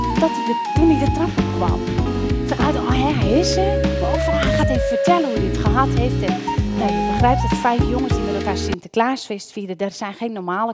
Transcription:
Already playing: upright bass A#1, tine electric piano A#3 B3 D#4 F#4, flute B5
0.04 ride
0.10 flute A5
0.15 flute A#5, snare, hi-hat pedal, ride
0.46 ride
0.65 flute G#5, ride
0.75 upright bass G#1, tine electric piano B3 D#4 E4 F#4, kick, ride
1.06 kick, ride
1.27 snare
1.37 upright bass G1, tine electric piano B3 D4 F4 A4, snare, hi-hat pedal, ride
1.68 kick, ride
1.87 upright bass A1, snare, ride
1.98 upright bass F#1, tine electric piano B3 C#4 E4 F#4, kick, ride
2.06 tine electric piano G#4
2.30 upright bass B1, kick, ride
2.49 ride
2.59 upright bass C#2, tine electric piano B3 D#4 E4 G#4, snare, hi-hat pedal, ride
2.89 upright bass B1, kick, ride
3.09 upright bass C2, ride
3.20 upright bass C#2, tine electric piano B3 D#4 E4 G#4, kick, ride
3.25 flute C#5
3.52 ride
3.84 snare, hi-hat pedal, ride
4.14 flute E5, ride
4.32 snare
4.44 upright bass G#1, flute D#5, ride
4.63 kick
4.75 flute C#5, kick, ride
5.05 snare, hi-hat pedal, ride
5.35 upright bass A#1, tine electric piano B3 D#4 E4 G#4, ride
5.55 ride
5.66 upright bass B1, tine electric piano C#4 D#4 F#4 G#4, kick, ride
5.97 kick, ride
6.28 flute F#5, snare, hi-hat pedal, ride
6.47 flute A#5, muted upright bass stroke
6.58 upright bass G#1, kick, ride
6.77 flute G#5, snare
6.89 ride
7.20 upright bass B1, flute F#5, kick, ride
7.40 flute A#5
7.50 snare, hi-hat pedal, ride
7.79 upright bass C#2, tine electric piano C#4 D#4 F#4 G#4, kick, ride
7.99 ride
8.10 upright bass E2, tine electric piano A#3 D#4 F#4 G#4, kick, ride
8.41 ride

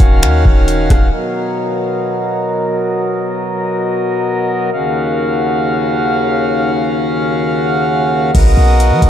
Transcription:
Already playing: harmonium D#3 C#4 F#4 F5
0.00 808-style bass D#1, kick, closed hi-hat
0.23 808-style bass D#2, finger snap, closed hi-hat
0.45 808-style bass D#1, kick
0.68 closed hi-hat
0.90 808-style bass D#1, kick, cross-stick, closed hi-hat
1.13 harmonium B2 F#3 A#4 D#5
4.74 harmonium D#2 C#3 F#4 F5
8.34 808-style bass B1, harmonium B3 F#4 A#4 D#5, kick, closed hi-hat, crash
8.57 808-style bass B1
8.80 closed hi-hat
8.91 808-style bass F#3
9.02 808-style bass B1, kick, closed hi-hat

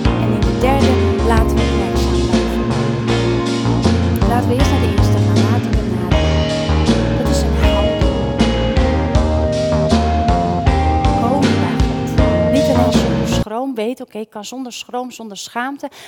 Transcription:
0.04 analog synth bass A#1, clean electric guitar A#2 G#3 C#4 F4, synth keys G#3 C#4 F4 A#4, soft synth lead D#4, kick, closed hi-hat
0.42 synth keys G#3 C#4 F4 A#4, kick, closed hi-hat
0.62 analog synth bass A#1, soft synth lead F4
0.79 analog synth bass F2, clean electric guitar A#2 G#3 C#4 F4, soft synth lead G4, snare, closed hi-hat, tambourine
0.99 closed hi-hat
1.19 analog synth bass C#2, soft synth lead F4, closed hi-hat
1.37 kick
1.55 clean electric guitar A#2 G#3 C#4, synth keys G#3 C4 F4 A#4, closed hi-hat
1.60 synth keys C#4, clean electric guitar F4
1.94 analog synth bass C2, closed hi-hat
2.14 closed hi-hat
2.32 analog synth bass A#1, snare, closed hi-hat, tambourine
2.70 analog synth bass C#2, snare, closed hi-hat
3.07 analog synth bass A#1, clean electric guitar A#2 C#4 F4, synth keys G#3 C#4 F4 A#4, closed hi-hat
3.46 synth keys G#3 C#4 F4 A#4, closed hi-hat
3.65 analog synth bass A#1
3.82 analog synth bass F2, snare, closed hi-hat, tambourine
4.02 closed hi-hat
4.21 analog synth bass G2, kick, closed hi-hat
4.58 analog synth bass F2, clean electric guitar A#2 G#3 C#4, synth keys G#3 C#4 F4 G4, kick, closed hi-hat
4.63 clean electric guitar F4
4.98 analog synth bass G#2, kick, closed hi-hat
5.17 closed hi-hat
5.36 snare, closed hi-hat, tambourine
5.73 kick, closed hi-hat
6.10 analog synth bass D#2, clean electric guitar D#3 A#3 C#4 G#4, synth keys G#3 A#3 C#4 D#4 A#4, soft synth lead D#5, kick, crash
6.49 soft synth lead D#5, closed hi-hat
6.68 analog synth bass D#2
6.86 analog synth bass A#1, soft synth lead C#5, snare, closed hi-hat, tambourine
7.25 analog synth bass C#2, closed hi-hat
7.62 clean electric guitar D#3 A#3 C#4 G#4, synth keys G#3 A#3 C#4 D#4 A#4, soft synth lead D#5, kick, closed hi-hat
8.00 analog synth bass C2, soft synth lead C#5, kick, closed hi-hat
8.38 analog synth bass A#1, clean electric guitar D#3 A#3 C#4 G#4, soft synth lead C5, snare, closed hi-hat, tambourine
8.76 analog synth bass D#2, clean electric guitar D#3 A#3 C4 G4, synth keys G#3 C4 D#4 G4 A#4, kick, snare, closed hi-hat
8.95 soft synth lead C#5
9.14 analog synth bass D#2, soft synth lead D#5, kick, closed hi-hat
9.52 closed hi-hat
9.72 analog synth bass D#2
9.89 analog synth bass D#2, soft synth lead F5, snare, closed hi-hat, tambourine
10.28 analog synth bass F2, kick, closed hi-hat
10.66 analog synth bass D#2, clean electric guitar D#3 A#3 C4 G4, synth keys C4 D#4 G4 G#4 C5, soft synth lead G5, kick, closed hi-hat
11.05 analog synth bass G2, kick, closed hi-hat
11.42 clean electric guitar D#3 A#3 C4 G4, snare, closed hi-hat, tambourine
11.80 kick, snare, closed hi-hat
12.16 clean electric guitar F2 D#3 A#3, analog synth bass F2, synth keys F3 A#3 D#4 A#4, soft synth lead D#5, kick, closed hi-hat
12.56 closed hi-hat
12.75 analog synth bass F2
12.92 analog synth bass C2, soft synth lead C#5, snare, closed hi-hat, tambourine
13.31 analog synth bass A#1, soft synth lead C#5, closed hi-hat

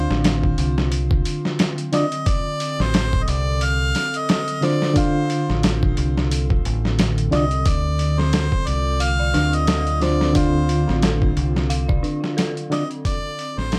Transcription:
Already playing: reed electric piano D3 D4 F4 F5, ambient pad D3 C4 F4, harmonica C5
0.10 fingered electric bass A1, snare
0.24 snare, open hi-hat
0.43 kick
0.58 fingered electric bass C2, open hi-hat
0.78 snare
0.92 open hi-hat
1.11 kick
1.25 open hi-hat
1.45 snare
1.59 snare, open hi-hat
1.78 closed hi-hat
1.92 reed electric piano D3 D4 F4 D5, harmonica D#5, snare, open hi-hat
2.12 closed hi-hat
2.26 ambient pad A4, harmonica D5, kick, open hi-hat
2.60 open hi-hat
2.80 fingered electric bass A1, harmonica C5, snare
2.94 snare, open hi-hat
3.13 kick
3.23 harmonica D#5
3.28 fingered electric bass C2, harmonica D5, open hi-hat
3.61 harmonica F5, open hi-hat
3.95 snare, open hi-hat
4.14 harmonica D#5, closed hi-hat
4.29 snare, open hi-hat
4.48 closed hi-hat
4.61 reed electric piano D3 D4 F4 C5, harmonica D5, snare, open hi-hat
4.82 snare
4.94 reed electric piano D3 D4 F4 F5, kick, open hi-hat
4.98 harmonica C5
5.30 open hi-hat
5.50 fingered electric bass A1, snare
5.63 snare, open hi-hat
5.83 kick
5.97 fingered electric bass C2, open hi-hat
6.17 snare
6.31 open hi-hat
6.50 kick
6.65 fingered electric bass A1, open hi-hat
6.85 snare
6.99 snare, open hi-hat
7.18 closed hi-hat
7.31 fingered electric bass C2, reed electric piano D3 D4 F4 D5, harmonica D#5, snare, open hi-hat
7.51 closed hi-hat
7.65 fingered electric bass D2, ambient pad C4 F4, harmonica D5, kick, open hi-hat
7.99 open hi-hat
8.18 synth bell C4, harmonica C5, snare
8.33 synth bell A4, snare, open hi-hat
8.52 kick
8.67 fingered electric bass C2, harmonica D5, open hi-hat
9.00 synth bell F5, harmonica F5, open hi-hat
9.19 synth bell D5
9.34 fingered electric bass D2, synth bell D4, snare, open hi-hat
9.53 harmonica D#5, closed hi-hat
9.67 synth bell A4, snare, open hi-hat
9.87 closed hi-hat
10.00 reed electric piano D3 D4 F4 C5, harmonica D5, snare, open hi-hat
10.20 synth bell C4, snare
10.33 reed electric piano D3 D4 F4 F5, harmonica C5, kick, open hi-hat
10.69 open hi-hat
10.88 fingered electric bass A1, synth bell C4, snare
11.02 synth bell A4, snare, open hi-hat
11.22 kick
11.37 fingered electric bass C2, open hi-hat
11.56 snare
11.70 synth bell F5, open hi-hat
11.88 synth bell D5, kick
12.03 synth bell D4, open hi-hat
12.24 snare
12.37 synth bell A4, snare, open hi-hat
12.57 closed hi-hat
12.70 reed electric piano D3 D4 F4 D5, harmonica D#5, snare, open hi-hat
12.90 synth bell C4, closed hi-hat
13.04 ambient pad A4, harmonica D5, kick, open hi-hat
13.39 open hi-hat
13.57 fingered electric bass A1, synth bell C4, harmonica C5, snare
13.72 synth bell A4, snare, open hi-hat

